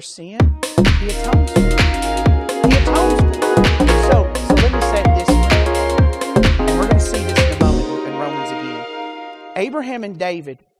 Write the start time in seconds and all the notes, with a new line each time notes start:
0.39 C#4 D#4 F4 F#4 A#4, kick
0.63 cross-stick, open hi-hat
0.78 D#1, closed hi-hat
0.86 kick, clap
1.08 A#4, open hi-hat
1.14 F5
1.24 closed hi-hat
1.33 kick
1.48 closed hi-hat
1.56 D#1, cross-stick, open hi-hat
1.71 F#1, closed hi-hat
1.79 kick, clap
1.94 closed hi-hat
2.02 G#1 B3 D#4 G#4 A#4, open hi-hat
2.17 closed hi-hat
2.26 kick
2.49 cross-stick, open hi-hat
2.64 G#1, closed hi-hat
2.72 D#5 A#5, kick, clap
2.87 D#4 F#4 G#4 B4
2.95 D#4 F#4 G#4 B4, open hi-hat
3.10 closed hi-hat
3.19 kick
3.34 closed hi-hat
3.42 D#4 F#4 G#4 B4, cross-stick, open hi-hat
3.57 D#1 D#4 F#4 G#4 B4, closed hi-hat
3.65 kick, clap
3.80 A#1, closed hi-hat
3.88 C#4 F4 G#4 A#4 C#5 C6, cross-stick, clap, open hi-hat
4.03 F4 G#4 A#4 D#5, closed hi-hat
4.12 C#5, kick
4.35 cross-stick, open hi-hat
4.50 A#1 C#5, closed hi-hat
4.58 kick, clap
4.62 F5
4.73 F4 G#4 A#4 C#5
4.82 F4 G#4 A#4 C#5 F5 C6, open hi-hat
4.96 closed hi-hat
5.05 F5, kick
5.20 closed hi-hat
5.28 A#1, cross-stick, open hi-hat
5.43 C#2, closed hi-hat
5.51 F4 G#4 A#4 C5 D#5, kick, clap
5.66 F4 G#4 A#4 C#5, closed hi-hat
5.75 open hi-hat
5.90 closed hi-hat
5.98 D#4 F4 G4 C5, kick
6.13 closed hi-hat
6.21 cross-stick, open hi-hat
6.28 C5
6.36 F1 C5, closed hi-hat
6.44 kick, clap
6.59 C4 D#4 F4 G#4
6.68 C4 D#4 F4 G#4 D#5, open hi-hat
6.83 G5, closed hi-hat
6.91 D#5, kick
7.06 closed hi-hat
7.14 F2, cross-stick, open hi-hat
7.29 closed hi-hat
7.37 C5, kick, clap
7.52 closed hi-hat
7.61 D#1 A#3 C#4 D#4 F#4 A#4, kick, crash
7.70 A#4
8.01 F5